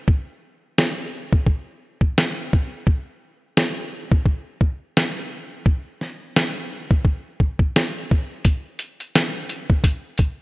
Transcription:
0.08 kick
0.78 snare
1.33 kick
1.47 kick
2.01 kick
2.18 snare
2.53 kick
2.87 kick
3.57 snare
4.12 kick
4.26 kick
4.61 kick
4.97 snare
5.66 kick
6.01 snare
6.36 snare
6.91 kick
7.05 kick
7.40 kick
7.59 kick
7.76 snare
8.11 kick
8.45 kick, closed hi-hat
8.79 closed hi-hat
9.00 closed hi-hat
9.15 snare, closed hi-hat
9.49 closed hi-hat
9.70 kick
9.84 kick, closed hi-hat
10.18 kick, closed hi-hat

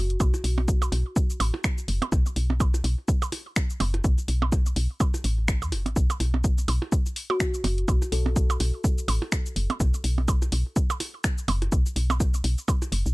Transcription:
Already playing: F#1
0.10 closed hi-hat
0.20 B1, kick, percussion blips, cabasa
0.34 percussion blips, cabasa
0.44 B1, open hi-hat
0.58 percussion blips
0.68 kick, cabasa
0.82 percussion blips, cabasa
0.92 B1, open hi-hat, percussion blips
1.16 kick, cabasa
1.30 cabasa
1.40 A1, open hi-hat, percussion blips
1.54 percussion blips
1.64 finger snap, kick, cabasa
1.78 cabasa
1.88 F#1, open hi-hat
2.02 closed hi-hat, percussion blips
2.12 B1, kick, percussion blips, cabasa
2.26 cabasa
2.36 B1, open hi-hat
2.50 percussion blips
2.60 kick, percussion blips, cabasa
2.74 percussion blips, cabasa
2.84 B1, open hi-hat
3.08 kick, cabasa
3.22 percussion blips, cabasa
3.32 open hi-hat, percussion blips
3.56 finger snap, kick, cabasa
3.70 cabasa
3.80 F#1, open hi-hat, percussion blips
3.94 closed hi-hat, percussion blips
4.04 B1, kick, cabasa
4.18 cabasa
4.28 B1, open hi-hat
4.42 percussion blips
4.52 kick, percussion blips, cabasa
4.66 cabasa
4.76 B1, open hi-hat
5.00 kick, percussion blips, cabasa
5.14 percussion blips, cabasa
5.24 A1, open hi-hat
5.48 finger snap, kick, cabasa
5.62 E2, percussion blips, cabasa
5.72 F#1, open hi-hat, percussion blips
5.86 A1, closed hi-hat, percussion blips
5.96 B1, kick, cabasa
6.10 percussion blips, cabasa
6.20 B1, open hi-hat, percussion blips
6.34 percussion blips
6.44 kick, cabasa
6.58 cabasa
6.68 B1, open hi-hat, percussion blips
6.82 percussion blips
6.92 kick, cabasa
7.06 cabasa
7.16 open hi-hat
7.30 F#4, percussion blips
7.40 finger snap, kick, percussion blips, cabasa
7.54 cabasa
7.64 F#1, open hi-hat, percussion blips
7.78 closed hi-hat
7.88 B1, kick, percussion blips, cabasa
8.02 percussion blips, cabasa
8.12 B1 A4, open hi-hat
8.26 percussion blips
8.36 kick, cabasa
8.50 percussion blips, cabasa
8.60 B1, open hi-hat, percussion blips
8.84 kick, cabasa
8.98 cabasa
9.08 A1, open hi-hat, percussion blips
9.22 percussion blips
9.32 finger snap, kick, cabasa
9.46 cabasa
9.56 F#1, open hi-hat
9.70 closed hi-hat, percussion blips
9.80 B1, kick, percussion blips, cabasa
9.94 cabasa
10.04 B1, open hi-hat
10.18 percussion blips
10.28 kick, percussion blips, cabasa
10.42 percussion blips, cabasa
10.52 B1, open hi-hat
10.76 kick, cabasa
10.90 percussion blips, cabasa
11.00 open hi-hat, percussion blips
11.24 finger snap, kick, cabasa
11.38 cabasa
11.48 F#1, open hi-hat, percussion blips
11.62 closed hi-hat, percussion blips
11.72 B1, kick, cabasa
11.86 cabasa
11.96 B1, open hi-hat
12.10 percussion blips, cabasa
12.20 kick, percussion blips, cabasa
12.34 cabasa
12.44 B1, open hi-hat
12.58 cabasa
12.68 kick, percussion blips, cabasa
12.82 percussion blips, cabasa
12.92 F#1, open hi-hat
13.06 B1, cabasa

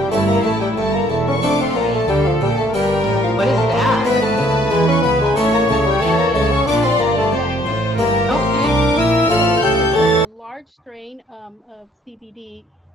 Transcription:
Already playing: F1 F2 G3 G4 G5
0.11 G1 G2 A3 C#4 E4 A5
0.27 A#3 A#5
0.43 A1 A2 A3 A5
0.61 G3 G5
0.76 G1 G2 A3 A4 A5
0.94 A#3 A#5
1.09 E1 E2 A3 A5
1.27 C#4 C#6
1.42 F1 F2 A3 D4 F4 A4 D6
1.60 C4 C6
1.75 A#1 A#2 A#3 A#5
1.92 A3 A5
2.07 D2 D3 G3 A4 G5
2.25 F3 F5
2.40 A#1 A#2 G3 G5
2.58 A3 A5
2.73 G1 G2 G3 A#3 D4 G4 A#4 G5
3.06 A1 A2
3.23 F3 F5
3.39 A#1 A#2 G3 C5 G5
3.56 A3 A5
3.72 A1 A2 A#3 A#5
3.89 C4 C6
4.04 G#1 G#2 B3 D4 E4 B4 B5
4.21 A3 A5
4.37 C#2 C#3
4.70 E2 E3 G#3 B4 G#5
4.88 C#4 C#6
5.03 C#2 C#3 B3 B5
5.21 G#3 G#5
5.36 A1 A2 A3 C#4 E4 A4 C#5 A5
5.53 A#3 A#5
5.68 C#2 C#3 A3 A5
5.86 G3 G5
6.00 E2 E3 A3 A4 A5
6.18 A#3 A#5
6.34 C#2 C#3 A3 A5
6.52 C#4 C#6
6.66 A#1 A#2 A#3 D4 F4 D5 D6
6.84 C4 C6
6.99 G1 G2 A#3 A#5
7.17 A3 A5
7.32 F1 F2 G4 C5
7.65 A1 A2 F4
7.97 G1 G2 A#3 E4 G4 A#4 A#5
8.31 A1 A2 C4 C6
8.63 C2 C3 D4 A#4 D6
8.96 A#1 A#2 E4 E6
9.29 A1 A2 A3 C#4 E4 F4 A4 F6
9.63 C#2 C#3 G4 G6
9.95 E2 E3 A4 C#5 A6

